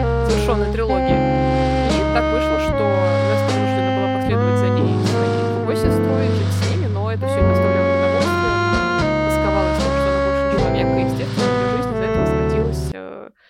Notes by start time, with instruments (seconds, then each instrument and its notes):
Already playing: upright bass C2, grand piano D#3 G#3 A#3 G4 C5
0.03 tenor saxophone A#3
0.29 tenor saxophone G#3, snare, hi-hat pedal
0.89 tenor saxophone C4
1.08 upright bass C#2, grand piano C#3 D#3 G#3 F4 C5, brush sweep
1.89 tenor saxophone D#4, snare, hi-hat pedal
2.68 upright bass G#2, brush sweep
2.73 tenor saxophone C#4
3.48 tenor saxophone C4, snare, hi-hat pedal
4.26 upright bass G#2, brush sweep
4.31 tenor saxophone B3
4.79 grand piano B2 D#3 F#3 G#4
4.83 grand piano F#4
5.05 snare, hi-hat pedal
5.12 tenor saxophone A#3
5.64 tenor saxophone A3
5.83 upright bass G2, grand piano D3 F3 A3 B3, brush sweep
5.88 grand piano E4
6.62 snare, hi-hat pedal
7.22 tenor saxophone C#4
7.39 upright bass F#2, grand piano F#3 G#3, brush sweep
7.44 grand piano A#3 C#4
7.50 grand piano F4
8.20 snare, hi-hat pedal
8.25 tenor saxophone F4
8.47 upright bass G#2
8.72 upright bass F2, grand piano A#3 F4 C5, snare
8.98 upright bass C#2, brush sweep, snare
9.02 tenor saxophone D#4
9.78 tenor saxophone C#4, snare, hi-hat pedal
10.52 grand piano G3 A3
10.57 upright bass A1, grand piano C3 B4, tenor saxophone C4, brush sweep, snare
10.63 grand piano E4
11.37 tenor saxophone B3, snare, hi-hat pedal
11.92 tenor saxophone A3
12.15 upright bass D2, grand piano C3 F#3 A3 D4 E4, brush sweep